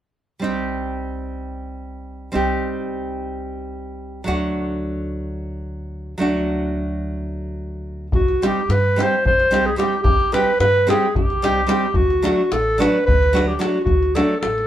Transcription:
0.39 2.31 C2 medium
0.39 2.29 G3 soft
0.39 2.31 C4 soft
0.39 2.31 D#4 soft
0.44 2.32 G4 medium
2.32 4.23 C2 medium
2.32 4.22 G3 medium
2.32 4.22 C4 medium
2.32 4.23 D#4 soft
2.32 4.24 G4 medium
4.24 6.16 D2 medium
4.24 6.14 F#3 medium
4.24 6.15 A3 soft
4.24 6.15 D4 soft
4.24 6.16 F#4 medium
6.18 8.09 D2 medium
6.18 8.07 F#3 medium
6.18 8.07 A3 soft
6.18 8.08 D4 medium
6.18 8.09 F#4 medium
8.12 8.46 C2 medium
8.12 8.48 F#4 medium
8.12 davul low medium
8.28 davul high soft
8.42 8.59 G3 soft
8.42 8.59 C4 soft
8.42 8.60 D#4 soft
8.42 8.60 G4 medium
8.42 davul high medium
8.47 8.72 G4 medium
8.69 9.02 G2 medium
8.69 9.05 B4 loud
8.69 davul high medium
8.96 9.14 G3 medium
8.96 9.15 C4 medium
8.96 9.15 D#4 soft
8.96 9.15 G4 medium
9.00 9.26 C5 medium
9.00 davul high medium
9.25 9.72 C2 medium
9.25 9.68 C5 medium
9.25 davul low medium
9.40 davul high soft
9.51 9.68 G3 medium
9.51 9.68 C4 medium
9.51 9.69 D#4 medium
9.51 9.69 G4 medium
9.51 davul high medium
9.66 9.77 G#4 medium
9.76 9.94 G3 soft
9.76 9.94 C4 soft
9.76 9.95 D#4 medium
9.76 10.01 G4 medium
9.76 9.95 G4 medium
9.76 davul high medium
10.03 10.38 C2 medium
10.03 10.34 G4 medium
10.03 davul low medium
10.20 davul high soft
10.32 10.50 G3 soft
10.32 10.50 C4 medium
10.32 10.50 D#4 medium
10.32 10.50 G4 medium
10.32 10.59 B4 medium
10.32 davul high medium
10.60 10.93 G2 medium
10.60 10.91 B4 medium
10.60 davul high medium
10.87 11.05 G3 medium
10.87 11.05 C4 medium
10.87 11.06 D#4 medium
10.87 11.06 G4 medium
10.87 11.15 G#4 medium
10.87 davul high medium
11.15 11.64 C2 medium
11.15 11.97 G4 medium
11.15 davul low medium
11.30 davul high soft
11.42 11.60 G3 medium
11.42 11.60 C4 medium
11.42 11.60 D#4 medium
11.42 11.61 G4 medium
11.42 davul high medium
11.67 11.85 G3 medium
11.67 11.85 C4 soft
11.67 11.85 D#4 soft
11.67 11.86 G4 medium
11.67 davul high medium
11.94 12.28 D2 medium
11.94 12.25 F#4 medium
11.94 davul low medium
12.10 davul high soft
12.22 12.41 F#3 medium
12.22 12.41 A3 medium
12.22 12.41 D4 medium
12.22 12.41 F#4 medium
12.22 12.54 F#4 medium
12.22 davul high medium
12.52 12.85 A1 medium
12.52 12.82 A4 medium
12.52 davul high medium
12.78 12.97 F#3 medium
12.78 12.97 A3 medium
12.78 12.97 D4 medium
12.78 12.98 F#4 medium
12.78 13.05 B4 medium
12.78 davul high medium
13.06 13.55 D2 medium
13.06 13.49 B4 medium
13.06 davul low medium
13.23 davul high soft
13.33 13.51 F#3 medium
13.33 13.51 A3 medium
13.33 13.51 D4 medium
13.33 13.52 F#4 medium
13.33 davul high medium
13.48 13.61 G4 medium
13.59 13.77 F#3 medium
13.59 13.77 A3 soft
13.59 13.77 D4 soft
13.59 13.83 F#4 medium
13.59 13.77 F#4 medium
13.59 davul high medium
13.84 14.21 D2 medium
13.84 14.17 F#4 medium
13.84 davul low medium
14.03 davul high soft
14.15 14.33 F#3 medium
14.15 14.33 A3 medium
14.15 14.34 D4 soft
14.15 14.34 F#4 medium
14.15 14.39 A4 medium
14.15 davul high medium
14.40 14.66 A1 medium
14.40 14.66 A4 medium
14.40 davul high medium
14.58 davul high soft

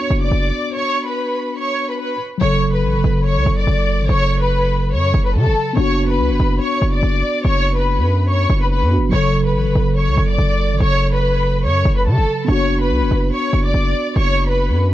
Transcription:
0.00 2.14 B3 medium
0.00 2.16 D4 medium
0.00 2.18 F#4 medium
0.00 0.20 C#5 medium
0.00 0.20 C#6 medium
0.10 0.31 F#1 loud
0.22 0.70 D5 medium
0.22 0.71 D6 medium
0.31 0.52 F#1 loud
0.73 1.04 C#5 loud
0.73 1.04 C#6 medium
1.05 1.54 B4 medium
1.05 1.55 B5 medium
1.57 1.87 C#5 medium
1.57 1.88 C#6 medium
1.89 1.98 B4 medium
1.89 1.99 B5 medium
1.99 2.18 B4 medium
1.99 2.18 B5 medium
2.38 2.85 F#1 loud
2.38 5.73 C#3 medium
2.38 5.71 F#3 medium
2.38 2.71 C#5 loud
2.42 5.75 A4 medium
2.42 2.72 C#6 medium
2.73 3.22 B4 medium
2.73 3.22 B5 medium
2.83 2.96 A1 loud
2.94 3.04 F#1 loud
3.04 3.38 F#1 loud
3.25 3.55 C#5 medium
3.25 3.56 C#6 medium
3.36 3.46 C#2 loud
3.46 3.66 F#1 loud
3.57 4.06 D5 medium
3.57 4.06 D6 medium
3.67 4.01 F#1 loud
3.99 4.09 G#1 loud
4.09 4.94 F#1 loud
4.09 4.39 C#5 loud
4.09 4.40 C#6 medium
4.41 4.90 B4 medium
4.41 4.90 B5 medium
4.93 5.13 F#2 loud
4.93 5.23 C#5 medium
4.93 5.24 C#6 medium
5.14 5.36 F#1 loud
5.25 5.34 B4 medium
5.25 5.34 B5 medium
5.35 5.48 C#3 loud
5.35 5.74 A4 medium
5.35 5.75 A5 medium
5.46 5.55 F#1 loud
5.73 6.20 F#1 loud
5.73 8.86 B3 medium
5.73 8.88 D4 medium
5.73 6.07 C#5 loud
5.78 8.89 F#4 medium
5.78 6.07 C#6 medium
6.09 6.58 B4 medium
6.09 6.58 B5 medium
6.19 6.31 C#2 loud
6.30 6.39 F#1 loud
6.40 6.60 F#1 loud
6.61 6.91 C#5 medium
6.61 6.91 C#6 medium
6.82 7.02 F#1 loud
6.93 7.42 D5 medium
6.93 7.42 D6 medium
7.03 7.23 F#1 loud
7.45 7.99 F#1 loud
7.45 7.75 C#5 loud
7.45 7.75 C#6 medium
7.77 8.26 B4 medium
7.77 8.26 B5 medium
7.98 8.47 F#2 loud
8.29 8.59 C#5 medium
8.29 8.59 C#6 medium
8.50 8.83 F#1 loud
8.61 8.70 B4 medium
8.61 8.70 B5 medium
8.71 8.89 B4 medium
8.71 8.90 B5 medium
8.82 8.99 F#2 loud
8.90 9.12 B3 medium
8.90 9.12 D4 soft
8.90 9.13 F#4 medium
8.97 9.12 F#1 loud
9.09 9.56 F#1 loud
9.09 12.44 C#3 medium
9.09 12.42 F#3 medium
9.09 9.43 C#5 loud
9.13 12.46 A4 medium
9.13 9.43 C#6 medium
9.45 9.93 B4 medium
9.45 9.94 B5 medium
9.54 9.67 A1 loud
9.66 9.75 F#1 loud
9.75 10.09 F#1 loud
9.96 10.27 C#5 medium
9.96 10.27 C#6 medium
10.08 10.17 C#2 loud
10.17 10.38 F#1 loud
10.28 10.77 D5 medium
10.28 10.78 D6 medium
10.38 10.72 F#1 loud
10.71 10.80 G#1 loud
10.80 11.66 F#1 loud
10.80 11.11 C#5 loud
10.80 11.11 C#6 medium
11.12 11.61 B4 medium
11.12 11.62 B5 medium
11.64 11.84 F#2 loud
11.64 11.95 C#5 medium
11.64 11.95 C#6 medium
11.85 12.08 F#1 loud
11.96 12.05 B4 medium
11.96 12.06 B5 medium
12.06 12.19 C#3 loud
12.06 12.46 A4 medium
12.06 12.46 A5 medium
12.17 12.27 F#1 loud
12.45 12.92 F#1 loud
12.45 14.93 B3 medium
12.45 14.93 D4 medium
12.45 12.78 C#5 loud
12.49 14.93 F#4 medium
12.49 12.79 C#6 medium
12.80 13.29 B4 medium
12.80 13.29 B5 medium
12.90 13.03 C#2 loud
13.01 13.11 F#1 loud
13.11 13.31 F#1 loud
13.32 13.62 C#5 medium
13.32 13.63 C#6 medium
13.53 13.73 F#1 loud
13.64 14.13 D5 medium
13.64 14.13 D6 medium
13.74 13.94 F#1 loud
14.16 14.71 F#1 loud
14.16 14.46 C#5 loud
14.16 14.47 C#6 medium
14.48 14.93 B4 medium
14.48 14.93 B5 medium
14.69 14.93 F#2 loud

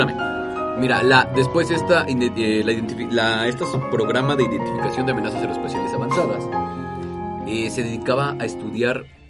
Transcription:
0.00 0.91 D#2 medium
0.00 0.98 A#2 soft
0.00 0.11 F#3 soft
0.00 0.31 C4 soft
0.00 0.16 F#5 medium
0.00 0.98 G#5 medium
0.00 0.18 F#6 medium
0.00 0.97 G#6 medium
0.19 0.50 D#4 soft
0.19 0.55 F5 medium
0.19 0.57 F6 medium
0.37 0.68 F#4 soft
0.56 0.88 D#4 soft
0.56 0.93 D#5 medium
0.56 0.95 D#6 medium
0.76 0.96 C5 soft
0.94 1.74 B1 soft
0.94 1.32 C#5 medium
0.94 1.35 C#6 medium
1.16 1.48 F#2 soft
1.34 1.68 F#3 soft
1.34 1.73 B4 medium
1.34 1.76 B5 medium
1.56 1.77 A#3 soft
1.74 4.14 F#2 medium
1.74 3.35 A#4 medium
1.74 3.38 A#5 medium
1.98 2.31 C#3 soft
2.19 2.51 G#3 soft
2.40 2.72 A#3 soft
2.61 2.92 C#4 soft
2.82 3.13 F4 soft
3.02 3.33 G#4 soft
3.25 3.54 F4 soft
3.43 3.73 G#4 soft
3.63 3.93 C#4 soft
3.63 3.80 C5 medium
3.63 3.81 C6 medium
3.81 4.13 G#3 soft
3.81 3.99 C#5 medium
3.81 4.00 C#6 medium
4.03 4.21 C#3 soft
4.03 4.21 D#5 medium
4.03 4.21 D#6 medium
4.22 6.51 D#2 soft
4.22 4.39 C#5 medium
4.22 4.40 C#6 medium
4.41 4.72 A#2 soft
4.41 4.59 C5 soft
4.41 4.60 C6 medium
4.59 4.91 F3 soft
4.59 4.78 A#4 soft
4.59 4.79 A#5 medium
4.78 5.09 A#3 soft
4.78 4.96 G#4 soft
4.78 4.98 G#5 medium
4.97 5.28 C4 soft
4.97 5.33 G4 medium
4.97 5.35 G5 medium
5.17 5.47 D#4 soft
5.35 5.67 C4 soft
5.35 5.71 F4 medium
5.35 5.73 F5 medium
5.56 5.86 A#3 soft
5.74 6.06 C4 medium
5.74 6.11 A#4 medium
5.74 6.13 A#5 medium
5.94 6.25 A#3 soft
6.11 6.45 F3 soft
6.11 6.51 C5 medium
6.11 6.53 C6 medium
6.33 6.54 A#2 soft
6.52 8.77 F2 soft
6.52 8.19 G#4 medium
6.52 8.22 G#5 medium
6.77 7.10 C3 soft
6.97 7.31 F3 soft
7.19 7.52 G#3 soft
7.40 7.73 C4 soft
7.62 7.94 D#4 soft
7.81 8.15 F4 soft
8.01 8.35 D#4 soft
8.24 8.57 F4 soft
8.42 8.77 C4 soft
8.66 8.77 F3 soft

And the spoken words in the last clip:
espérame. Mira, la, después esta, eh, la, la, este programa de identificación de amenazas aeroespaciales avanzadas eh, se dedicaba a estudiar